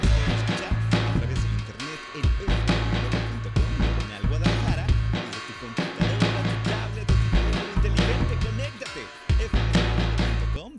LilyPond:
<<
  \new Staff \with { instrumentName = "Upright bass" } { \clef bass \time 4/4 \key c \major \tempo 4 = 68 a,,16 a,,16 r16 a,,8 e,,16 a,,16 r4 a,,4~ a,,16 | a,,16 a,,16 r16 a,,8 e,,16 a,,16 r4 a,,4~ a,,16 | a,,16 a,,16 r16 a,,8 e,,16 a,,16 r4 a,,4~ a,,16 | }
  \new DrumStaff \with { instrumentName = "Drums" } \drummode { \time 4/4 <cymc bd cymr>16 sn16 <cymr sn>8 <cymr sn>8 cymr16 cymr16 cymr8 <bd cymr>16 sn16 <cymr sn>16 sn16 <cymr sn>8 | <bd cymr>16 sn16 cymr8 <hho sn>16 cymr16 <bd cymr>16 sn16 cymr8 <cymr sn>16 sn16 <cymr sn>16 sn16 <cymr sn>8 | <bd cymr>16 sn16 <cymr sn>8 <cymr sn>8 cymr16 cymr16 cymr8 <bd cymr>16 sn16 <cymr sn>16 sn16 <cymr sn>8 | }
>>